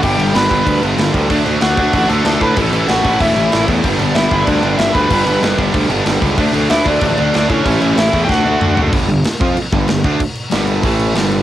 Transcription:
<<
  \new Staff \with { instrumentName = "Lead electric guitar" } { \time 4/4 \key g \lydian \tempo 4 = 189 <g' g''>4 <b' b''>4. r4. | r4 <fis' fis''>4 <fis' fis''>8 <a' a''>8 <a' a''>8 <b' b''>8 | <a' a''>4 <fis' fis''>4 <e' e''>4. r8 | r4 <e' e''>4 <d' d''>4 <e' e''>8 <b' b''>8~ |
<b' b''>4. r2 r8 | r4 <e' e''>8 <d' d''>4 <d' d''>4 <cis' cis''>8~ | <cis' cis''>4 <e' e''>8. <g' g''>16 <fis' fis''>4. r8 | \key a \minor r1 |
r1 | }
  \new Staff \with { instrumentName = "Distorted electric guitar" } { \time 4/4 \key g \lydian <g, d g b d'>4. <g, d g b d'>2~ <g, d g b d'>8 | <d fis a d'>4. <d fis a d'>2~ <d fis a d'>8 | <a, e a cis' e'>4. <a, e a cis' e'>2~ <a, e a cis' e'>8 | <g, d g b d'>4. <g, d g b d'>2~ <g, d g b d'>8 |
<g, d g b d'>4. <g, d g b d'>2~ <g, d g b d'>8 | <d fis a d'>4. <d fis a d'>2~ <d fis a d'>8 | <a, e a cis' e'>4. <a, e a cis' e'>8 <d a d' fis'>4. <d a d' fis'>8 | \key a \minor r1 |
r1 | }
  \new Staff \with { instrumentName = "Distorted electric guitar" } { \clef bass \time 4/4 \key g \lydian <g, d g>8 <g, d g>8 <g, d g>8 <g, d g>8 <g, d g>8 <g, d g>8 <g, d g>8 <g, d g>8 | <d a d'>8 <d a d'>8 <d a d'>8 <d a d'>8 <d a d'>8 <d a d'>8 <d a d'>8 <d a d'>8 | <a, e a>8 <a, e a>8 <a, e a>8 <a, e a>8 <a, e a>8 <a, e a>8 <a, e a>8 <a, e a>8 | <g, d g>8 <g, d g>8 <g, d g>8 <g, d g>8 <g, d g>8 <g, d g>8 <g, d g>8 <g, d g>8 |
<g, d g>8 <g, d g>8 <g, d g>8 <g, d g>8 <g, d g>8 <g, d g>8 <g, d g>8 <g, d g>8 | <d a d'>8 <d a d'>8 <d a d'>8 <d a d'>8 <d a d'>8 <d a d'>8 <d a d'>8 <d a d'>8 | <a, e a>8 <a, e a>8 <a, e a>8 <a, e a>8 <d a d'>8 <d a d'>8 <d a d'>8 <d a d'>8 | \key a \minor <g, d g>8 <g, d>8 r8 <f c' f'>8 r8 <g, d g>8 <g, d>8 <d a d'>8 |
r4 <g, d g>4 <a, e a>4 <g, d g>4 | }
  \new Staff \with { instrumentName = "Distorted electric guitar" } { \clef bass \time 4/4 \key g \lydian <g, d g>8 <g, d g>8 <g, d g>8 <g, d g>8 <g, d g>8 <g, d g>8 <g, d g>8 <g, d g>8 | <d a d'>8 <d a d'>8 <d a d'>8 <d a d'>8 <d a d'>8 <d a d'>8 <d a d'>8 <d a d'>8 | <a, e a>8 <a, e a>8 <a, e a>8 <a, e a>8 <a, e a>8 <a, e a>8 <a, e a>8 <a, e a>8 | <g, d g>8 <g, d g>8 <g, d g>8 <g, d g>8 <g, d g>8 <g, d g>8 <g, d g>8 <g, d g>8 |
<g, d g>8 <g, d g>8 <g, d g>8 <g, d g>8 <g, d g>8 <g, d g>8 <g, d g>8 <g, d g>8 | <d a d'>8 <d a d'>8 <d a d'>8 <d a d'>8 <d a d'>8 <d a d'>8 <d a d'>8 <d a d'>8 | <a, e a>8 <a, e a>8 <a, e a>8 <a, e a>8 <d a d'>8 <d a d'>8 <d a d'>8 <d a d'>8 | \key a \minor <g, d g>8 <g, d>8 r8 <f c' f'>8 r8 <g, d g>8 <g, d>8 <d a d'>8 |
r4 <g, d g>4 <a, e a>4 <g, d g>4 | }
  \new Staff \with { instrumentName = "Picked electric bass" } { \clef bass \time 4/4 \key g \lydian g,,8 g,,8 g,,8 g,,8 d,8 g,,8 g,,8 d,8 | d,8 d,8 d,8 d,8 a,,8 d,8 d,8 a,8 | a,,8 a,,8 a,,8 a,,8 e,,8 a,,8 a,,8 e,8 | g,,8 g,,8 g,,8 g,,8 d,8 g,,8 g,,8 d,8 |
g,,8 g,,8 g,,8 g,,8 d,8 g,,8 g,,8 cis,8 | d,8 d,8 d,8 d,8 a,,8 d,8 d,8 a,8 | a,,8 a,,8 a,,8 e,8 d,8 d,8 d,8 fis,,8 | \key a \minor g,,8 g,,8 r8 f,8 r8 g,,8 g,,8 d,8 |
r4 g,,4 a,,4 g,,4 | }
  \new DrumStaff \with { instrumentName = "Drums" } \drummode { \time 4/4 <cymc bd>8 cymc8 <cymc sn>8 <cymc bd>8 <cymc bd>8 cymc8 <cymc sn>8 <cymc bd>8 | <cymc bd>8 cymc8 <cymc sn>8 <cymc bd>8 <cymc bd>8 cymc8 <cymc sn>8 <cymc bd>8 | <cymc bd>8 cymc8 <cymc sn>8 <cymc bd>8 <cymc bd>8 cymc8 <cymc sn>8 <cymc bd>8 | <cymc bd>8 cymc8 <cymc sn>8 <cymc bd>8 <cymc bd>8 cymc8 <cymc sn>8 <cymc bd>8 |
<cymc bd>8 cymc8 <cymc sn>8 <cymc bd>8 <cymc bd>8 cymc8 <cymc sn>8 <cymc bd>8 | <cymc bd>8 cymc8 <cymc sn>8 <cymc bd>8 <cymc bd>8 cymc8 <cymc sn>8 <cymc bd>8 | <cymc bd>8 cymc8 <cymc sn>8 <cymc bd>8 <bd sn>4 toml8 tomfh8 | <cymc bd>8 cymc8 <cymc sn>8 <cymc bd>8 cymc8 bd8 <cymc sn>8 <cymc bd>8 |
<cymc bd>8 cymc8 <cymc sn>8 cymc8 <cymc bd>8 cymc8 <cymc sn>8 cymc8 | }
>>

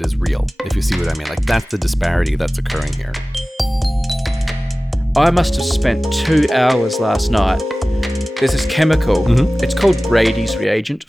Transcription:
<<
  \new Staff \with { instrumentName = "Kalimba" } { \time 4/4 \key des \lydian \tempo 4 = 135 r1 | r1 | r1 | <des' des''>8 <aes' aes''>4 <bes' bes''>8 r8 <aes' aes''>8 <c' c''>8 <bes' bes''>8 |
<aes' aes''>8. <bes' bes''>16 <c' c''>2 <c' c''>4 | <bes' bes''>8 <c' c''>4 <des' des''>8 r8 <bes' bes''>8 <des' des''>8 <c' c''>8 | }
  \new Staff \with { instrumentName = "808-style bass" } { \clef bass \time 4/4 \key des \lydian f,,8 f,,8 r8 f,,4 r8 f,,8 r8 | f,,8. f,,2. r16 | f,,8 f,,4 f,,4. f,,4 | des,8 f,16 des,4.~ des,16 r4. |
des,8 des,8 r8 des,4 r8 des,8 r8 | bes,,8. bes,,2. r16 | }
  \new DrumStaff \with { instrumentName = "Drums" } \drummode { \time 4/4 <hh bd>8 <hh bd>8 hh16 ss16 <hh bd>8 <hc hh>32 hh32 hh32 hh32 hh16 hc16 <hh bd>32 hh32 <hc hh>32 hh32 hh16 hh16 | <hh bd>8 hh16 bd16 hh8 hh8 <hc hh>32 hh32 hh32 hh32 hh8 <hc hh>8 hh8 | <hh bd>8 <hh bd>8 \tuplet 3/2 { hh16 hh16 hh16 <hc hh bd>16 hh16 hh16 } <hc hh>8 hh8 <hh bd>8 hh16 hh16 | <hh bd>8 hh16 bd16 hh8 hh8 <hc hh>32 hh32 hh32 hh32 hh8 <hc hh>8 hh8 |
<hh bd>8 <hh bd>8 hh16 ss16 <hh bd>8 <hc hh>32 hh32 hh32 hh32 hh16 hc16 <hh bd>32 hh32 <hc hh>32 hh32 hh16 hh16 | <hh bd>8 hh16 bd16 hh8 hh8 <hc hh>32 hh32 hh32 hh32 hh8 <hc hh>8 hh8 | }
>>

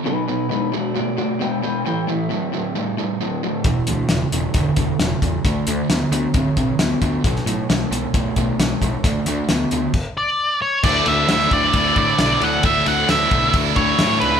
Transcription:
<<
  \new Staff \with { instrumentName = "Lead electric guitar" } { \time 4/4 \key d \lydian \tempo 4 = 133 r1 | r1 | r1 | r1 |
r1 | r2 r8 d''4 cis''8 | d''8 e''8 e''8 d''4 d''8 d''8 fis''8 | e''8 fis''8 e''4 r8 cis''4 b'8 | }
  \new Staff \with { instrumentName = "Electric slide guitar" } { \time 4/4 \key d \lydian <dis' b'>8 <dis' b'>8 <dis' b'>8 <fis' d''>8 <fis' d''>8 <fis' d''>8 <b' g''>8 <b' g''>8 | <b' g''>8 e''2. r8 | r1 | r1 |
r1 | r1 | r1 | r1 | }
  \new Staff \with { instrumentName = "Distorted electric guitar" } { \clef bass \time 4/4 \key d \lydian <b, fis>8 <b, fis>8 <b, gis>8 <b, gis>8 <b, a>8 <b, a>8 <b, gis>8 <b, gis>8 | <a, e>8 <a, e>8 <a, fis>8 <a, fis>8 <a, g>8 <a, g>8 <a, fis>8 <a, fis>8 | <e, b,>8 <e, b,>8 <e, cis>8 <e, cis>8 <e, d>8 <e, d>8 <e, cis>8 <e, cis>8 | <d a>8 <d a>8 <d b>8 <d b>8 <d c'>8 <d c'>8 <d b>8 <d b>8 |
<b, fis>8 <b, fis>8 <b, gis>8 <b, gis>8 <b, a>8 <b, a>8 <b, gis>8 <b, gis>8 | <d a>8 <d a>8 <d b>8 <d b>8 r2 | <d a d' e'>1 | <d a d' e'>1 | }
  \new Staff \with { instrumentName = "Overdriven electric guitar" } { \clef bass \time 4/4 \key d \lydian <b, fis>8 <b, fis>8 <b, gis>8 <b, gis>8 <b, a>8 <b, a>8 <b, gis>8 <b, gis>8 | <a, e>8 <a, e>8 <a, fis>8 <a, fis>8 <a, g>8 <a, g>8 <a, fis>8 <a, fis>8 | <e, b,>8 <e, b,>8 <e, cis>8 <e, cis>8 <e, d>8 <e, d>8 <e, cis>8 <e, cis>8 | <d a>8 <d a>8 <d b>8 <d b>8 <d c'>8 <d c'>8 <d b>8 <d b>8 |
<b, fis>8 <b, fis>8 <b, gis>8 <b, gis>8 <b, a>8 <b, a>8 <b, gis>8 <b, gis>8 | <d a>8 <d a>8 <d b>8 <d b>8 r2 | <d a d'>8 <d a>8 <d a>8 <d a>8 <d a>8 <d a>8 <d a d'>8 <d a d'>8 | <d a>8 <d a>8 <d a>8 <d a>8 <d a>8 <d a>8 <d a d'>8 <d a d'>8 | }
  \new Staff \with { instrumentName = "Picked electric bass" } { \clef bass \time 4/4 \key d \lydian r1 | r1 | e,,8 d,8 e,,8 e,,8 e,,8 e,,8 e,,8 e,8 | d,8 d,8 d,8 d,8 d,8 b,,8 d,8 d,8 |
b,,8 a,8 b,,8 b,,8 b,,8 b,,8 b,,8 b,,8 | d,8 d,8 d,8 d,8 r2 | d,8 d,8 d,8 d,8 d,8 a,8 b,,8 d,8 | d,8 d,8 d,8 b,,8 d,8 d,8 a,8 cis,8 | }
  \new DrumStaff \with { instrumentName = "Drums" } \drummode { \time 4/4 r4 r4 r4 r4 | r4 r4 r4 r4 | <hh bd>8 hh8 <hh sn>8 hh8 <hh bd>8 <hh bd>8 <hh sn>8 <hh bd>8 | <hh bd>8 hh8 <hh sn>8 hh8 <hh bd>8 <hh bd>8 <hh sn>8 <hh bd>8 |
<hh bd>16 sn16 hh8 <hh sn>8 hh8 <hh bd>8 <hh bd>8 <hh sn>8 <hh bd>8 | <hh bd>8 hh8 <hh sn>8 hh8 <cymc bd>4 r4 | <cymc bd>8 cymr8 <cymr sn>16 sn16 <bd cymr>8 <bd cymr>8 <bd cymr>8 <cymr sn>8 cymr8 | <bd cymr>8 cymr8 <cymr sn>8 <bd cymr>8 <bd cymr>8 <bd cymr>8 <cymr sn>8 cymr8 | }
>>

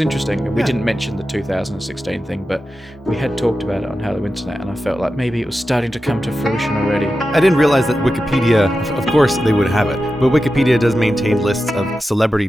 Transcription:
<<
  \new Staff \with { instrumentName = "Clean electric guitar" } { \time 4/4 \key cis \minor \tempo 4 = 80 r1 | r1 | r8 dis'4 cis'4. cis'4 | gis'2 r4. e'8 | }
  \new Staff \with { instrumentName = "Grand piano" } { \time 4/4 \key cis \minor <cis' e' b'>1 | <dis' gis' ais' b'>1 | <e cis' b'>4 <e cis' b'>4 <cis' e' b'>4 <cis' e' b'>4 | <b dis' gis'>4 <b dis' gis'>4 <b dis' b'>4 <b gis' dis''>4 | }
  \new Staff \with { instrumentName = "Grand piano" } { \clef bass \time 4/4 \key cis \minor <cis, cis>1 | <b,, b,>1 | <cis, cis>1 | <b,, b,>1 | }
  \new Staff \with { instrumentName = "Ambient pad" } { \time 4/4 \key cis \minor << { r1 | r1 | <gis' b'>1~ | <gis' b'>1 | } \\ { r1 | r1 | <e b cis'>1 | <b, gis>1 | } >> }
>>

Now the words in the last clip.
interesting, and we Yeah. didn't mention the 2016 thing, but we had talked about it on Hello Internet, and I felt like maybe it was starting to come to fruition already. I didn't realize that Wikipedia, of- course, they would have it, but Wikipedia does maintain lists of celebrity